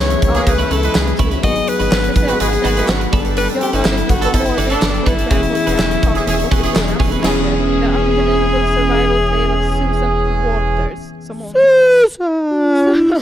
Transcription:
Already playing: E3 B3 C#4 G#4 B4 C#5 E5 C#6
0.00 C#2
0.10 muted clean electric guitar stroke, closed hi-hat
0.22 C#2 C#5, kick, closed hi-hat
0.34 E3 C#4 G#4, muted clean electric guitar stroke, closed hi-hat
0.47 C#2 E3 C#4 G#4 B4, muted clean electric guitar stroke, kick, closed hi-hat
0.58 C#4 E4 B4, closed hi-hat
0.70 C#2 C#4 E4 A4 B4, closed hi-hat
0.83 G#3 E4 B4, muted clean electric guitar stroke, closed hi-hat
0.95 C#2 G#4, muted clean electric guitar stroke, snare, clap, tambourine
1.07 muted clean electric guitar stroke, closed hi-hat
1.19 C#2 C#4 E4 B4, kick, closed hi-hat
1.31 C#4 E4 B4, closed hi-hat
1.42 G#1 F#3 B3 D#4 F#4 G#4 B4 D#5 F#5 B5, kick, closed hi-hat
1.55 muted clean electric guitar stroke, closed hi-hat
1.67 B4, muted clean electric guitar stroke, closed hi-hat
1.79 G#1 D#4 F#4 B4, closed hi-hat
1.91 G#1, muted clean electric guitar stroke, snare, clap, tambourine
2.04 muted clean electric guitar stroke, closed hi-hat
2.16 G#1 B4, kick, closed hi-hat
2.28 G#3 F#4 B4, muted clean electric guitar stroke, closed hi-hat
2.40 G#1 G#3 F#4 G#4 B4, muted clean electric guitar stroke, closed hi-hat
2.52 muted clean electric guitar stroke, closed hi-hat
2.64 G#1 D#4 F#4 B4, closed hi-hat
2.76 G#3 D#4 F#4 B4, closed hi-hat
2.88 G#1 F#4, snare, clap, tambourine
3.00 muted clean electric guitar stroke, closed hi-hat
3.12 G1 G3 B3 D4 G#4 A4 B4 G5 B5, kick, closed hi-hat
3.20 A4
3.25 D4 A4 B4, closed hi-hat
3.37 D4 A4 B4, closed hi-hat
3.49 muted clean electric guitar stroke, closed hi-hat
3.61 G4, muted clean electric guitar stroke, closed hi-hat
3.73 G1 D4 E4 A4 B4, closed hi-hat
3.85 G1, muted clean electric guitar stroke, snare, clap, tambourine
3.97 muted clean electric guitar stroke, closed hi-hat
4.09 G1 F#4, kick, closed hi-hat
4.21 D3 B3 A4, muted clean electric guitar stroke, closed hi-hat
4.34 G1 D3 B3 E4 A4, muted clean electric guitar stroke, kick, closed hi-hat
4.46 muted clean electric guitar stroke, closed hi-hat
4.58 G1 D4 A4 B4, closed hi-hat
4.70 D3 B3 D4 A4 B4, closed hi-hat
4.82 G1, snare, clap, tambourine
4.94 muted clean electric guitar stroke, closed hi-hat
5.06 G1 D4 E4 A4 B4, kick, closed hi-hat
5.18 D4 A4 B4, closed hi-hat
5.30 E1 E3 B3 C#4 G#4 B4 E5 C#6, kick, closed hi-hat
5.43 muted clean electric guitar stroke, closed hi-hat
5.55 muted clean electric guitar stroke, closed hi-hat
5.67 E1 C#4 G#4 B4, closed hi-hat
5.78 E1, muted clean electric guitar stroke, snare, clap, tambourine
5.91 muted clean electric guitar stroke, closed hi-hat
6.03 E1, kick, closed hi-hat
6.15 E3 C#4 G#4, muted clean electric guitar stroke, closed hi-hat
6.27 E1 E3 C#4 G#4, muted clean electric guitar stroke, closed hi-hat
6.39 muted clean electric guitar stroke, closed hi-hat
6.51 E1 E3 B3 C#4 G4 G#4 B4, kick, closed hi-hat
6.58 G#4
6.63 E3 C#4 G#4 B4, closed hi-hat
6.75 E1, snare, clap, tambourine
6.87 muted clean electric guitar stroke, closed hi-hat
6.99 E1 C#4 G#4 B4, kick, open hi-hat
7.11 C#4 G#4 B4, closed hi-hat
7.22 E1 E3 B3 C#4 G#4 E5, snare, clap, crash
7.27 G#4 B4

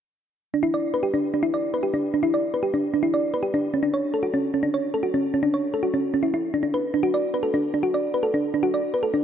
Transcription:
0.54 D4
0.63 E4
0.74 D5
0.94 B4
1.03 G4
1.14 D4
1.34 D4
1.43 E4
1.54 D5
1.74 B4
1.83 G4
1.94 D4
2.14 D4
2.23 E4
2.34 D5
2.54 B4
2.63 G4
2.74 D4
2.94 D4
3.03 E4
3.14 D5
3.34 B4
3.43 G4
3.54 D4
3.74 C#4
3.83 D4
3.94 C#5
4.14 A4
4.23 F#4
4.34 C#4
4.54 C#4
4.63 D4
4.74 C#5
4.94 A4
5.03 F#4
5.14 C#4
5.34 C#4
5.43 D4
5.54 C#5
5.74 A4
5.83 F#4
5.94 C#4
6.14 C#4
6.23 E4
6.34 E4
6.54 D4
6.63 D4
6.74 B4
6.94 D4
7.03 F#4
7.14 D5
7.34 B4
7.43 A4
7.54 D4
7.74 D4
7.83 F#4
7.94 D5
8.14 B4
8.23 A4
8.34 D4
8.54 D4
8.63 F#4
8.74 D5
8.94 B4
9.03 A4
9.14 D4

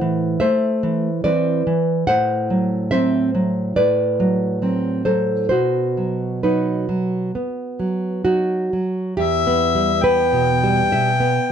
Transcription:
Already playing: A2 C5 F#5
0.01 E3
0.40 A3 C5 E5
0.83 E3
1.24 E3 C4 B4 D5
1.67 E3
2.07 A2 C5 F#5
2.50 F#3
2.91 F#3 C4 C5 E5
3.35 F#3
3.76 A2 B4 D5
4.20 F#3
4.62 F#3 C4
5.05 F#3 A4 C5
5.49 B2 F#4 C5
5.97 F#3
6.43 F#3 D#4 F#4 B4
6.89 F#3
7.35 B3
7.79 F#3
8.25 F#3 D#4 F#4
8.73 F#3
9.17 E2 G4 E5
9.47 B3
9.75 G3
10.03 B3 B4 G5
10.33 B2
10.64 G3
10.92 B2 E5
11.20 B3

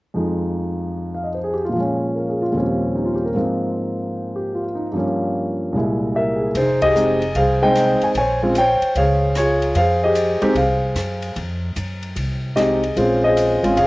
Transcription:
0.14 F2 F3 G#3 D#4
1.14 F5
1.24 D#5
1.34 C5
1.44 G#4
1.54 G4
1.65 F4
1.69 A#2 F3
1.77 G#3 C#4
2.16 A#4
2.29 G#4
2.42 F4
2.52 D#2 A#2 F3 G3
2.56 C4 C#4
2.96 D#4
3.05 F4
3.16 G4
3.25 A#4
3.35 G#2 F3 A#3 C4
4.36 G4
4.54 F4
4.75 D#4
4.92 G2 F3 A#3
4.97 C#4
5.72 C2 A#2 G#3
5.77 E4
6.15 G4 A#4 E5
6.36 G#4
6.55 F1 D#4 G#4 C5, ride
6.82 G4 G#4 D#5, kick, ride
6.95 G#3 C4 D#4 G4, hi-hat pedal
7.22 ride
7.35 C2 G#4 C5 F5, ride
7.62 G#3 C4 D#4 C5 D#5 G5
7.76 cross-stick, hi-hat pedal, ride
8.01 G#5, muted upright bass stroke, ride
8.14 A#1 C#5 G#5, ride
8.18 C5
8.43 G#3 C4 C#4 F4
8.55 C5 C#5 G5, hi-hat pedal, ride
8.81 muted upright bass stroke, ride
8.95 C#2 G#4 C#5 F5, ride
9.35 F4 G#4 C#5, cross-stick, hi-hat pedal, ride
9.62 ride
9.75 F2 G#4 C5 F5, ride
10.04 G4 G#4 D#5
10.15 hi-hat pedal, ride
10.42 G#3 C4 D#4 G4, muted upright bass stroke, ride
10.54 C2 G#4 C5 F5, ride
10.95 F#2, cross-stick, hi-hat pedal, ride
11.22 ride
11.36 F2, ride
11.76 F#2, hi-hat pedal, ride
12.03 ride
12.16 C2, ride
12.56 G#3 C4 D#4 G4 G#4 D#5, cross-stick, hi-hat pedal, ride
12.83 ride
12.96 A#1 G#3 C4 C#4 F4 G#4 C5, ride
13.24 G#4 C5 D#5
13.37 hi-hat pedal, ride
13.63 A1 G#3 C4 C#4 F4, ride
13.76 F1 G#4 C#5 F5, ride

